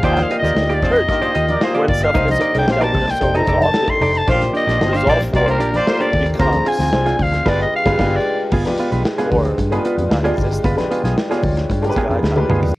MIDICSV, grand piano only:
0, 0, Header, 1, 2, 480
1, 0, Start_track
1, 0, Tempo, 530504
1, 31, Time_signature, 4, 2, 24, 8
1, 11533, End_track
2, 0, Start_track
2, 0, Title_t, "Grand piano"
2, 0, Program_c, 0, 0
2, 0, Control_c, 0, 64, 127
2, 26, Note_on_c, 0, 58, 84
2, 27, Note_on_c, 0, 63, 77
2, 31, Note_on_c, 0, 67, 74
2, 33, Note_on_c, 0, 65, 78
2, 36, Note_on_c, 0, 74, 91
2, 44, Control_c, 0, 64, 0
2, 216, Control_c, 0, 64, 127
2, 433, Note_off_c, 0, 58, 0
2, 434, Note_off_c, 0, 63, 0
2, 436, Note_off_c, 0, 67, 0
2, 437, Note_off_c, 0, 65, 0
2, 439, Note_off_c, 0, 74, 0
2, 502, Note_on_c, 0, 58, 74
2, 508, Note_on_c, 0, 63, 70
2, 508, Note_on_c, 0, 65, 68
2, 510, Note_on_c, 0, 67, 68
2, 511, Note_on_c, 0, 74, 81
2, 911, Note_off_c, 0, 58, 0
2, 915, Note_off_c, 0, 63, 0
2, 915, Note_off_c, 0, 65, 0
2, 916, Note_off_c, 0, 67, 0
2, 916, Note_off_c, 0, 74, 0
2, 987, Note_on_c, 0, 58, 72
2, 993, Note_on_c, 0, 65, 68
2, 994, Note_on_c, 0, 63, 68
2, 995, Note_on_c, 0, 67, 69
2, 999, Note_on_c, 0, 75, 85
2, 1394, Note_off_c, 0, 58, 0
2, 1397, Note_off_c, 0, 63, 0
2, 1397, Note_off_c, 0, 65, 0
2, 1398, Note_off_c, 0, 67, 0
2, 1400, Note_off_c, 0, 75, 0
2, 1465, Note_on_c, 0, 58, 84
2, 1468, Note_on_c, 0, 63, 73
2, 1468, Note_on_c, 0, 65, 78
2, 1472, Note_on_c, 0, 67, 77
2, 1474, Note_on_c, 0, 77, 84
2, 1873, Note_off_c, 0, 58, 0
2, 1875, Note_off_c, 0, 63, 0
2, 1875, Note_off_c, 0, 65, 0
2, 1877, Note_off_c, 0, 67, 0
2, 1878, Note_off_c, 0, 77, 0
2, 1948, Note_on_c, 0, 58, 86
2, 1952, Note_on_c, 0, 62, 75
2, 1954, Note_on_c, 0, 63, 73
2, 1956, Note_on_c, 0, 72, 93
2, 1957, Note_on_c, 0, 67, 70
2, 1962, Control_c, 0, 64, 0
2, 2098, Control_c, 0, 64, 127
2, 2355, Note_off_c, 0, 58, 0
2, 2357, Note_off_c, 0, 62, 0
2, 2358, Note_off_c, 0, 63, 0
2, 2359, Note_off_c, 0, 67, 0
2, 2359, Note_off_c, 0, 72, 0
2, 2430, Note_on_c, 0, 58, 74
2, 2435, Note_on_c, 0, 62, 67
2, 2435, Note_on_c, 0, 63, 65
2, 2435, Note_on_c, 0, 67, 73
2, 2441, Note_on_c, 0, 72, 80
2, 2836, Note_off_c, 0, 58, 0
2, 2838, Note_off_c, 0, 63, 0
2, 2838, Note_off_c, 0, 67, 0
2, 2839, Note_off_c, 0, 62, 0
2, 2841, Note_off_c, 0, 72, 0
2, 2910, Note_on_c, 0, 57, 72
2, 2912, Note_on_c, 0, 63, 67
2, 2915, Note_on_c, 0, 62, 68
2, 2917, Note_on_c, 0, 67, 66
2, 2920, Note_on_c, 0, 72, 84
2, 2925, Control_c, 0, 64, 0
2, 3088, Control_c, 0, 64, 127
2, 3316, Note_off_c, 0, 57, 0
2, 3317, Note_off_c, 0, 63, 0
2, 3318, Note_off_c, 0, 62, 0
2, 3319, Note_off_c, 0, 67, 0
2, 3321, Note_off_c, 0, 72, 0
2, 3389, Note_on_c, 0, 57, 70
2, 3391, Note_on_c, 0, 62, 65
2, 3394, Note_on_c, 0, 63, 70
2, 3394, Note_on_c, 0, 67, 65
2, 3400, Note_on_c, 0, 69, 83
2, 3795, Note_off_c, 0, 57, 0
2, 3796, Note_off_c, 0, 62, 0
2, 3798, Note_off_c, 0, 63, 0
2, 3798, Note_off_c, 0, 67, 0
2, 3801, Note_off_c, 0, 69, 0
2, 3869, Note_on_c, 0, 61, 61
2, 3871, Note_on_c, 0, 58, 82
2, 3877, Note_on_c, 0, 67, 85
2, 3878, Note_on_c, 0, 65, 80
2, 3881, Note_on_c, 0, 72, 100
2, 3885, Control_c, 0, 64, 0
2, 3928, Note_off_c, 0, 61, 0
2, 3930, Note_on_c, 0, 62, 79
2, 4036, Control_c, 0, 64, 127
2, 4277, Note_off_c, 0, 58, 0
2, 4280, Note_off_c, 0, 65, 0
2, 4280, Note_off_c, 0, 67, 0
2, 4281, Note_off_c, 0, 72, 0
2, 4306, Note_off_c, 0, 62, 0
2, 4353, Note_on_c, 0, 58, 77
2, 4357, Note_on_c, 0, 62, 76
2, 4359, Note_on_c, 0, 65, 70
2, 4362, Note_on_c, 0, 72, 81
2, 4365, Note_on_c, 0, 67, 72
2, 4758, Note_off_c, 0, 58, 0
2, 4759, Note_off_c, 0, 62, 0
2, 4760, Note_off_c, 0, 65, 0
2, 4762, Note_off_c, 0, 72, 0
2, 4763, Note_off_c, 0, 67, 0
2, 4835, Note_on_c, 0, 58, 82
2, 4837, Note_on_c, 0, 65, 70
2, 4838, Note_on_c, 0, 62, 75
2, 4840, Note_on_c, 0, 67, 70
2, 4847, Note_on_c, 0, 70, 89
2, 5238, Note_off_c, 0, 58, 0
2, 5239, Note_off_c, 0, 65, 0
2, 5240, Note_off_c, 0, 62, 0
2, 5241, Note_off_c, 0, 67, 0
2, 5244, Note_off_c, 0, 70, 0
2, 5311, Note_on_c, 0, 58, 76
2, 5311, Note_on_c, 0, 62, 65
2, 5312, Note_on_c, 0, 65, 65
2, 5316, Note_on_c, 0, 67, 72
2, 5319, Note_on_c, 0, 69, 66
2, 5373, Note_off_c, 0, 69, 0
2, 5377, Note_on_c, 0, 70, 77
2, 5716, Note_off_c, 0, 62, 0
2, 5717, Note_off_c, 0, 58, 0
2, 5717, Note_off_c, 0, 65, 0
2, 5719, Note_off_c, 0, 67, 0
2, 5750, Note_off_c, 0, 70, 0
2, 5785, Note_on_c, 0, 60, 80
2, 5792, Note_on_c, 0, 62, 79
2, 5796, Note_on_c, 0, 65, 81
2, 5797, Note_on_c, 0, 68, 83
2, 5799, Note_on_c, 0, 72, 97
2, 5803, Control_c, 0, 64, 0
2, 5939, Control_c, 0, 64, 127
2, 6193, Note_off_c, 0, 60, 0
2, 6197, Note_off_c, 0, 62, 0
2, 6199, Note_off_c, 0, 65, 0
2, 6199, Note_off_c, 0, 68, 0
2, 6200, Note_off_c, 0, 72, 0
2, 6269, Note_on_c, 0, 60, 76
2, 6271, Note_on_c, 0, 62, 72
2, 6272, Note_on_c, 0, 65, 77
2, 6277, Note_on_c, 0, 68, 70
2, 6279, Note_on_c, 0, 72, 84
2, 6675, Note_off_c, 0, 60, 0
2, 6676, Note_off_c, 0, 62, 0
2, 6677, Note_off_c, 0, 65, 0
2, 6679, Note_off_c, 0, 68, 0
2, 6680, Note_off_c, 0, 72, 0
2, 6748, Note_on_c, 0, 56, 111
2, 6751, Note_on_c, 0, 62, 102
2, 6752, Note_on_c, 0, 65, 98
2, 6755, Note_on_c, 0, 67, 108
2, 6758, Note_on_c, 0, 71, 108
2, 6764, Control_c, 0, 64, 0
2, 6913, Note_off_c, 0, 56, 0
2, 6915, Note_off_c, 0, 62, 0
2, 6915, Note_off_c, 0, 65, 0
2, 6917, Note_off_c, 0, 67, 0
2, 6919, Note_off_c, 0, 71, 0
2, 6946, Control_c, 0, 64, 127
2, 7107, Note_on_c, 0, 56, 106
2, 7110, Note_on_c, 0, 62, 95
2, 7111, Note_on_c, 0, 65, 94
2, 7113, Note_on_c, 0, 67, 95
2, 7120, Note_on_c, 0, 71, 99
2, 7211, Note_off_c, 0, 56, 0
2, 7213, Note_off_c, 0, 62, 0
2, 7214, Note_off_c, 0, 65, 0
2, 7215, Note_off_c, 0, 67, 0
2, 7219, Note_off_c, 0, 71, 0
2, 7229, Note_on_c, 0, 56, 101
2, 7230, Note_on_c, 0, 62, 105
2, 7234, Note_on_c, 0, 65, 107
2, 7236, Note_on_c, 0, 67, 111
2, 7241, Note_on_c, 0, 71, 101
2, 7393, Note_off_c, 0, 56, 0
2, 7394, Note_off_c, 0, 62, 0
2, 7396, Note_off_c, 0, 65, 0
2, 7398, Note_off_c, 0, 67, 0
2, 7400, Note_off_c, 0, 71, 0
2, 7722, Control_c, 0, 64, 0
2, 7828, Note_on_c, 0, 62, 76
2, 7829, Note_on_c, 0, 56, 88
2, 7832, Note_on_c, 0, 65, 75
2, 7835, Note_on_c, 0, 67, 79
2, 7836, Note_on_c, 0, 71, 94
2, 7887, Control_c, 0, 64, 127
2, 8234, Note_off_c, 0, 62, 0
2, 8235, Note_off_c, 0, 56, 0
2, 8236, Note_off_c, 0, 65, 0
2, 8238, Note_off_c, 0, 67, 0
2, 8238, Note_off_c, 0, 71, 0
2, 8303, Note_on_c, 0, 56, 72
2, 8304, Note_on_c, 0, 62, 77
2, 8307, Note_on_c, 0, 65, 67
2, 8313, Note_on_c, 0, 71, 82
2, 8314, Note_on_c, 0, 67, 73
2, 8712, Note_off_c, 0, 56, 0
2, 8712, Note_off_c, 0, 62, 0
2, 8714, Note_off_c, 0, 65, 0
2, 8717, Note_off_c, 0, 67, 0
2, 8717, Note_off_c, 0, 71, 0
2, 8783, Note_on_c, 0, 56, 89
2, 8789, Note_on_c, 0, 62, 80
2, 8792, Note_on_c, 0, 65, 87
2, 8795, Note_on_c, 0, 67, 79
2, 8798, Note_on_c, 0, 71, 100
2, 9191, Note_off_c, 0, 56, 0
2, 9195, Note_off_c, 0, 62, 0
2, 9196, Note_off_c, 0, 65, 0
2, 9197, Note_off_c, 0, 67, 0
2, 9199, Note_off_c, 0, 71, 0
2, 9256, Note_on_c, 0, 56, 99
2, 9262, Note_on_c, 0, 62, 91
2, 9266, Note_on_c, 0, 65, 98
2, 9269, Note_on_c, 0, 67, 87
2, 9270, Note_on_c, 0, 74, 121
2, 9668, Note_off_c, 0, 56, 0
2, 9671, Note_off_c, 0, 62, 0
2, 9673, Note_off_c, 0, 65, 0
2, 9674, Note_off_c, 0, 67, 0
2, 9675, Note_off_c, 0, 74, 0
2, 9741, Note_on_c, 0, 56, 88
2, 9744, Note_on_c, 0, 65, 78
2, 9745, Note_on_c, 0, 62, 83
2, 9746, Note_on_c, 0, 67, 80
2, 9752, Note_on_c, 0, 71, 95
2, 10150, Note_off_c, 0, 56, 0
2, 10152, Note_off_c, 0, 62, 0
2, 10152, Note_off_c, 0, 65, 0
2, 10153, Note_off_c, 0, 67, 0
2, 10156, Note_off_c, 0, 71, 0
2, 10220, Note_on_c, 0, 56, 76
2, 10222, Note_on_c, 0, 65, 70
2, 10223, Note_on_c, 0, 62, 76
2, 10228, Note_on_c, 0, 67, 70
2, 10231, Note_on_c, 0, 73, 69
2, 10286, Note_on_c, 0, 74, 86
2, 10288, Note_off_c, 0, 73, 0
2, 10629, Note_off_c, 0, 56, 0
2, 10630, Note_off_c, 0, 65, 0
2, 10631, Note_off_c, 0, 62, 0
2, 10633, Note_off_c, 0, 67, 0
2, 10663, Note_off_c, 0, 74, 0
2, 10694, Note_on_c, 0, 56, 86
2, 10697, Note_on_c, 0, 62, 78
2, 10699, Note_on_c, 0, 65, 84
2, 10699, Note_on_c, 0, 67, 83
2, 10702, Note_on_c, 0, 70, 79
2, 10764, Note_off_c, 0, 70, 0
2, 10764, Note_on_c, 0, 71, 102
2, 10819, Note_on_c, 0, 79, 72
2, 11047, Note_off_c, 0, 79, 0
2, 11067, Note_on_c, 0, 83, 75
2, 11106, Note_off_c, 0, 56, 0
2, 11108, Note_off_c, 0, 62, 0
2, 11109, Note_off_c, 0, 65, 0
2, 11109, Note_off_c, 0, 67, 0
2, 11141, Note_off_c, 0, 71, 0
2, 11184, Note_on_c, 0, 56, 101
2, 11184, Note_on_c, 0, 62, 93
2, 11185, Note_on_c, 0, 65, 94
2, 11188, Note_on_c, 0, 67, 91
2, 11195, Note_on_c, 0, 71, 110
2, 11514, Note_off_c, 0, 83, 0
2, 11528, Note_off_c, 0, 62, 0
2, 11533, Note_off_c, 0, 56, 0
2, 11533, Note_off_c, 0, 65, 0
2, 11533, Note_off_c, 0, 67, 0
2, 11533, Note_off_c, 0, 71, 0
2, 11533, End_track
0, 0, End_of_file